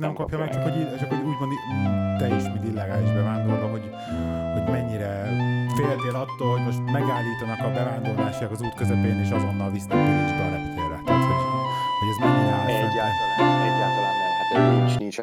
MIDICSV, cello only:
0, 0, Header, 1, 2, 480
1, 0, Start_track
1, 0, Key_signature, 0, "major"
1, 0, Tempo, 596421
1, 410, Time_signature, 4, 2, 24, 8
1, 3285, Tempo, 585366
1, 7125, Tempo, 579710
1, 12278, End_track
2, 0, Start_track
2, 0, Title_t, "Cello"
2, 0, Program_c, 0, 42
2, 407, Note_on_c, 0, 48, 40
2, 810, Note_off_c, 0, 48, 0
2, 1371, Note_on_c, 0, 43, 40
2, 1776, Note_off_c, 0, 43, 0
2, 2333, Note_on_c, 0, 45, 46
2, 2727, Note_off_c, 0, 45, 0
2, 3286, Note_on_c, 0, 40, 43
2, 3686, Note_off_c, 0, 40, 0
2, 4243, Note_on_c, 0, 47, 45
2, 4641, Note_off_c, 0, 47, 0
2, 5201, Note_on_c, 0, 47, 46
2, 5598, Note_off_c, 0, 47, 0
2, 6162, Note_on_c, 0, 48, 49
2, 6564, Note_off_c, 0, 48, 0
2, 7130, Note_on_c, 0, 43, 53
2, 7523, Note_off_c, 0, 43, 0
2, 8074, Note_on_c, 0, 50, 54
2, 8472, Note_off_c, 0, 50, 0
2, 9038, Note_on_c, 0, 48, 55
2, 9429, Note_off_c, 0, 48, 0
2, 9984, Note_on_c, 0, 48, 58
2, 10387, Note_off_c, 0, 48, 0
2, 10950, Note_on_c, 0, 48, 55
2, 11351, Note_off_c, 0, 48, 0
2, 11917, Note_on_c, 0, 47, 65
2, 12278, Note_off_c, 0, 47, 0
2, 12278, End_track
0, 0, End_of_file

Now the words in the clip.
nem, nem kapja, kapja meg, meg, csak hogy, csak hogy úgy mond, te is, mint illegális bevándorló, hogy, hogy mennyire féltél attól, hogy most megállítanak a bevándorlásiak az út közepén, és azonnal visznek bilincsbe a reptérre. Tehát, hogy, hogy ez mennyire áll Egyáltalán, fent. egyáltalán nem. Hát nincs, nincs.